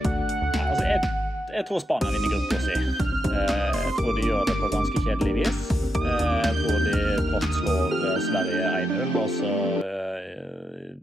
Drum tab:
CC |--------|x-------|--------|--------|
HH |xxxx----|xxxxxxxo|xxxxxxxo|xxxxxxxo|
CP |--------|------x-|------x-|------x-|
SD |--o-o---|--o---o-|--o---o-|--o---o-|
BD |o--oo---|o---oo--|o---oo-o|o---oo--|

CC |--------|
HH |--------|
CP |--------|
SD |--------|
BD |--------|